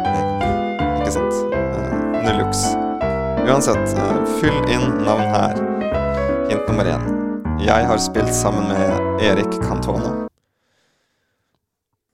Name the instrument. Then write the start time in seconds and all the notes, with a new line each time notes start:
grand piano
0.05 G2 B4 G5
0.41 G#3 B3 F4 G4 F5
0.79 D2 D3 B4 F5
1.01 D5
1.15 G#3 B3 F4 G4 B4
1.52 C2 E4 C5
1.91 A3 C4 D4 E4
2.14 E5
2.24 G1 A4 F#5
2.63 A3 C4 D4 E4 F#5
3.01 C2 A#4 E5
3.37 A3 A#3 C4 D4 E4 D5
3.73 G1 E4 C5
3.97 G4
4.09 A3 A#3 C4 D4 E4 A4
4.45 B1 D4 B4
4.82 A3 B3 C#4 D4
5.06 D5
5.17 G#2 C5 F#5
5.54 G#3 A3 C4 F#4
5.81 D#5
5.92 C#2 B4 E5
6.17 C#5
6.28 B3 C#4 E4
6.52 G#4 D5
6.67 A#1
7.05 G#3 A#3 D4
7.45 D#2
7.68 F#5
7.81 F#3 C#4 D#4
8.16 A#1 F#4 D#5
8.53 F#3 C#4 D#4
8.76 C#5
8.88 F#2 E4 B4
9.25 F#3 A3 E4 A4
9.61 B1
9.97 A3 B3 D#4